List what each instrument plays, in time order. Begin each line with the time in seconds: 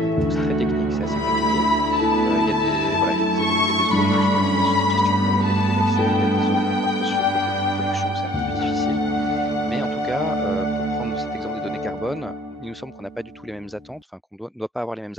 Already playing: grand piano A2 E4 G4 A4, harp A2 E3 E4 A4
0.16 cello section D2, grand piano D2, viola section A3 F#4
1.06 viola section G3 E4, grand piano A3, violin section B5
1.54 viola section A3
2.00 viola section B3 E4, grand piano E4 A4, violin section A5
2.48 viola section A3
2.95 cello section F#2
3.41 violin section C#6
3.91 cello section G2, grand piano G2, viola section D4, violin section B5
4.42 viola section C#4
4.92 viola section G3 B3, grand piano A3
5.44 viola section A3, violin section A5
5.98 grand piano D4 A4, violin section G5
7.11 viola section B3 D4
8.32 cello section D2, grand piano D2, viola section A3 D4, violin section F#5
8.40 grand piano D3
8.47 grand piano A3
8.54 grand piano D4
8.61 grand piano A4
8.69 grand piano D5